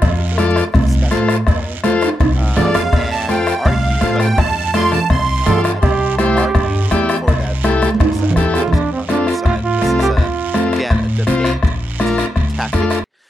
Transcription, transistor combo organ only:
X:1
M:4/4
L:1/8
Q:1/4=166
K:F
V:1 name="Transistor combo organ"
z2 [FAd] z3 [FAc] z | z2 [FAc] z3 [FAd] z | z2 [FAc] z3 [FAc] z | z2 [FAd] z3 [FAd] z |
z2 [EGc] z3 [EGd] z | z2 [EGA] z3 [EGA] z | z2 [CFA] z3 [CFA] z | z2 [CFA] z3 [CFc] z |
z2 [DFB] z3 [DFA] z |]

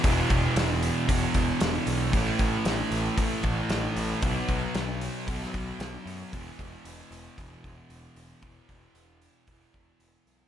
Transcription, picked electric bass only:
X:1
M:4/4
L:1/8
Q:1/4=114
K:E
V:1 name="Picked electric bass" clef=bass
E,,, E,,, E,,,2 E,,, E,,, E,,, B,,, | A,,, A,,, A,,, A,,, A,,, A,,, A,,, A,,, | B,,, B,,, B,,,2 B,,, B,,, B,,, F,, | E,,, E,,, E,,, E,,, E,,, E,,, E,,, E,,, |
E,,, E,,, E,,,2 E,,, E,,, E,,, B,,, |]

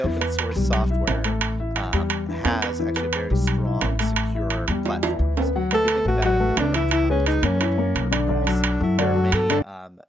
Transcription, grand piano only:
X:1
M:4/4
L:1/8
Q:1/4=174
K:Amix
V:1 name="Grand piano"
[E,E] [B,B]2 [G,G]2 [Ee]2 [A,A]- | [A,A] [Ee]2 [G,G]2 [E,E]2 [B,B] | [E,E] [B,B]2 [G,G]2 [Ee]2 [A,A]- | [A,A] [Ee]2 [G,G]2 [E,E]2 [B,B] |
[F,Ff] [A,AB]2 [A,AB] [F,Ff] [A,AB]2 [E,Ee]- | [E,Ee] [^G,^GB]2 [_B,_Bc] [E,Ee] [^A,^Ac]2 [D,Dd] | [D,Dd] [F,FA]2 [F,FA] [D,Dd] [F,FA]2 [D,Dd] |]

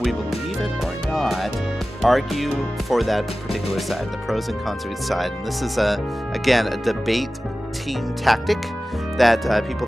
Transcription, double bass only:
X:1
M:4/4
L:1/8
Q:"Swing" 1/4=122
K:Ab
V:1 name="Double bass" clef=bass
E,,2 B,,,2 C,,2 G,,,2 | A,,,2 B,,,2 A,,,2 G,,,2 | A,,, B,,, E,,2 C,,2 _C,, =C,, | D,, B,,, A,,,2 A,,,2 A,,, =A,,, |
B,,, =D,, F,,2 E,,2 _D,, =D,, |]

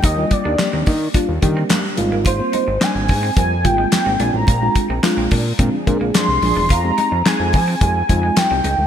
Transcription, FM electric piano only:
X:1
M:4/4
L:1/16
Q:1/4=108
K:Fdor
V:1 name="FM electric piano"
z [G,B,DF]2 z [G,B,DG]2 z2 [G,B,DF] z [G,B,DG]4 [G,B,CF]2 | z [G,B,CF]2 z [G,B,CD]2 z2 [G,B,CF] z [G,B,CF]4 [A,CDF]2 | z [A,CDF]2 z [A,CDF]2 z2 [A,CDF] z [A,CDA]4 z2 | z [A,CEG]2 z [A,CEA]2 z2 [A,CEG] z [A,CEF]4 z2 |]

